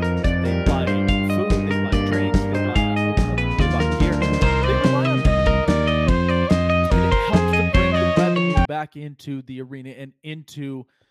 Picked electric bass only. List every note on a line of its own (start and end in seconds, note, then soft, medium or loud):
0.00 0.17 F2 medium
0.25 0.59 F2 medium
0.66 0.84 F2 medium
0.87 1.39 G2 loud
1.51 1.85 G2 medium
1.93 2.27 G2 loud
2.34 2.68 G2 loud
2.76 3.10 G#2 medium
3.17 3.51 A#1 medium
3.59 3.93 D#2 medium
4.01 4.35 D2 medium
4.42 4.76 C2 loud
4.85 5.18 C3 loud
5.25 5.59 C2 loud
5.68 6.09 D#2 loud
6.09 6.43 F2 loud
6.51 6.85 F2 loud
6.92 7.09 F2 loud
7.33 7.67 F2 loud
7.74 8.08 F2 loud
8.17 8.50 F3 loud
8.57 8.65 F2 loud